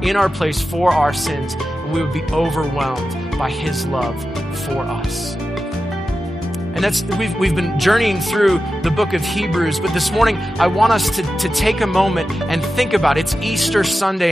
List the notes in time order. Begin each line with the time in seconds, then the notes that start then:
Already playing: E3 G3 A3 C4 D4 E4 G4
0.04 kick, cross-stick, shaker
0.21 G1 C3 G3 A3 E4, closed hi-hat, shaker
0.39 shaker
0.56 F#1 G3 A3 E4, kick, closed hi-hat, shaker
0.73 shaker
0.89 G1 C3 E3 G3 A3 C4 E4 G4, closed hi-hat, shaker
0.93 E4
1.08 G4, shaker
1.24 E1 G3 A3 E4 A4, cross-stick, closed hi-hat, shaker
1.42 shaker
1.59 C3 G3 A3 E4 C5, cross-stick, closed hi-hat, shaker
1.77 shaker
1.93 G1 G3 A3 E4 C5, closed hi-hat, shaker
2.11 B4, shaker
2.27 A#1 A#2 D3 F3 A#3 D4 G4 A#4, kick, closed hi-hat, shaker
2.45 A4, shaker
2.62 F3 A#3 D4 G4, closed hi-hat, shaker
2.80 cross-stick, shaker
2.97 F2 A#2 D3 F3 A#3 D4 G4 A#4, clap, closed hi-hat, shaker
3.14 F4, shaker
3.31 D2 F3 A#3 D4 G4 A4, kick, cross-stick, closed hi-hat, shaker
3.49 shaker
3.65 F2 F3 A#3 D4 G4, closed hi-hat, shaker
3.83 F4, shaker
4.00 D2 F3 A#3 D4 E4 G4, cross-stick, closed hi-hat, shaker
4.19 shaker
4.34 G1 A#2 D3 F3 A#3 D4 G4, cross-stick, clap, closed hi-hat, shaker
4.53 E4, shaker
4.68 A1 F3 A#3 D4 F4 G4, closed hi-hat, shaker
4.87 shaker
5.03 A#1 A#2 D3 F3 A#3 D4 F4 G4, kick, closed hi-hat, shaker
5.22 D4, shaker
5.38 F3 A#3 D4 G4, closed hi-hat, shaker
5.57 cross-stick, shaker
5.73 F2 A#2 D3 F3 A#3 D4 G4, clap, closed hi-hat, shaker
5.90 G4, shaker
6.07 E2 A#3 D4 F4 G4, kick, closed hi-hat, shaker
6.25 shaker
6.41 F2 F3 A#3 D4 G4, closed hi-hat, shaker
6.59 shaker
6.76 A#1 F3 A#3 D4 G4, cross-stick, closed hi-hat, shaker
6.94 shaker
7.11 A#2 D3 F3 A#3 D4 G4, cross-stick, clap, closed hi-hat, shaker
7.29 shaker
7.34 A4
7.45 G1 F#3 G3 A3 B3 D4 F#4, kick, closed hi-hat, shaker
7.52 B3
7.58 G4
7.63 shaker
7.80 G2 D3 F#3 B3 D4 F#4, closed hi-hat, shaker
7.98 shaker
8.04 G4
8.14 F#3 B3 D4, closed hi-hat, shaker
8.27 A4
8.32 cross-stick, shaker
8.49 D2 G2 D3 F#3 B3 D4 G4, clap, closed hi-hat, shaker
8.66 shaker
8.72 A4
8.83 F#2 F#3 B3 D4, kick, cross-stick, closed hi-hat, shaker
8.89 A4
8.97 G4
9.01 shaker
9.17 D2 D3 F#3 B3 D4 F#4, closed hi-hat, shaker
9.21 D4
9.35 shaker
9.42 B4
9.52 F#2 F#3 B3 D4, cross-stick, closed hi-hat, shaker
9.60 G#4
9.66 A4
9.70 shaker
9.87 D2 G2 D3 F#3 B3 D4 G4, cross-stick, clap, closed hi-hat, shaker
10.04 shaker
10.12 F#4
10.21 G1 F#3 G3 B3 D4 F#4, kick, closed hi-hat, shaker
10.35 G4, shaker
10.56 G1 G2 D3 F#3 B3 D4 A4, closed hi-hat, shaker
10.73 shaker
10.82 G4
10.90 F#3 B3 D4, closed hi-hat, shaker
11.04 A4, kick, shaker
11.08 cross-stick
11.24 D2 G2 D3 F#3 B3 D4 B4, clap, closed hi-hat, shaker
11.42 shaker
11.50 A4
11.58 C2 F#3 B3 D4, kick, closed hi-hat, shaker
11.73 B4, shaker
11.93 D2 D3 F#3 G3 B3 D4 F#4 B4, closed hi-hat, shaker
12.11 shaker
12.18 D5
12.27 G1 F#3 B3 D4, cross-stick, closed hi-hat, shaker
12.41 D5
12.46 shaker
12.62 G2 D3 F#3 B3 D4, cross-stick, clap, closed hi-hat, shaker
12.80 shaker
12.95 G1 F#3 B3 D4, closed hi-hat, shaker
13.14 shaker
13.31 A1 A2 E3 G3 C4 D4 E4 A4, kick, crash
13.50 shaker
13.65 G3 C4 E4 A4, closed hi-hat, shaker
13.84 cross-stick, shaker